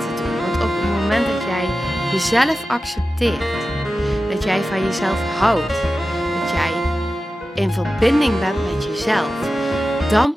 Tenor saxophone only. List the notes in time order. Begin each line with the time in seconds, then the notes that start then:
Already playing: A#3
0.40 F4
0.98 D#4
1.11 C#4
1.40 F4
3.40 A#3
3.85 G#3
4.42 A#3
4.99 F4
5.56 D#4
5.69 C#4
5.98 F4
8.02 A#3
8.45 G#3
9.01 A#3
9.43 C#4
10.00 D#4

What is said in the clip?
te doen. Want op het moment dat jij jezelf accepteert, dat jij van jezelf houdt, dat jij in verbinding bent met jezelf, dan